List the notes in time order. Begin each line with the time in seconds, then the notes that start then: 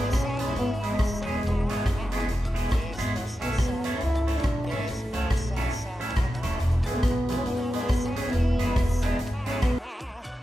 Already playing: G#1 B3
0.13 B1 C#4, kick, cross-stick, closed hi-hat
0.39 G#3 B3 E4 G#4, closed hi-hat
0.56 G#1 B3, muted clean electric guitar stroke, closed hi-hat
0.83 G#3 B3 E4 G#4, closed hi-hat
0.99 E1, kick, cross-stick, closed hi-hat
1.26 D#1 G#3 B3 E4 G#4, open hi-hat
1.43 E1, closed hi-hat
1.69 G#1 G#3 B3 E4 G#4, closed hi-hat
1.86 F#1, kick, cross-stick, closed hi-hat
2.12 G#3 B3 E4 G#4, closed hi-hat
2.28 E1, muted clean electric guitar stroke, closed hi-hat
2.54 G#3 B3 E4 G#4, closed hi-hat
2.71 F#1, kick, cross-stick, closed hi-hat
2.98 G#1 G#3 B3 E4 G#4, closed hi-hat
3.16 A1, closed hi-hat
3.41 B1 A3 B3 C#4 E4 A4, closed hi-hat
3.51 A3
3.58 D2 B3, kick, cross-stick, closed hi-hat
3.84 A3 C#4 E4 A4, closed hi-hat
3.94 C#4
4.00 C#2 E4, muted clean electric guitar stroke, closed hi-hat
4.27 A3 C#4 E4 A4, closed hi-hat
4.38 D4
4.43 B1, kick, cross-stick, closed hi-hat
4.70 G#1 A3 C#4 E4 A4, cross-stick, open hi-hat
4.87 A1 A3, closed hi-hat
5.13 C#2 A3 C#4 E4 A4, closed hi-hat
5.30 B1, kick, cross-stick, closed hi-hat
5.56 A3 C#4 E4 A4, closed hi-hat
5.73 A1, muted clean electric guitar stroke, closed hi-hat
6.00 A3 C#4 E4 A4, closed hi-hat
6.16 B1, kick, cross-stick, closed hi-hat
6.43 D#1 A3 C#4 E4 A4, closed hi-hat
6.60 E1, closed hi-hat
6.86 G#1 G#3 B3 E4 G#4, closed hi-hat
6.96 A3
7.03 B1 B3, kick, cross-stick, closed hi-hat
7.29 G#3 B3 E4 G#4, closed hi-hat
7.37 C#4
7.45 A1 B3, muted clean electric guitar stroke, closed hi-hat
7.73 G#3 B3 E4 G#4, closed hi-hat
7.81 B3
7.89 G#1, kick, cross-stick, closed hi-hat
8.15 G#3 B3 C#4 E4 G#4, closed hi-hat
8.31 E1 B3, closed hi-hat
8.59 F#1 G#3 B3 E4 G#4, closed hi-hat
8.76 E1, kick, cross-stick, closed hi-hat
9.02 G#3 B3 E4 G#4, closed hi-hat
9.19 G#1, muted clean electric guitar stroke, closed hi-hat
9.46 G#3 B3 C#4 E4 G#4, closed hi-hat
9.62 B1 B3, kick, cross-stick, closed hi-hat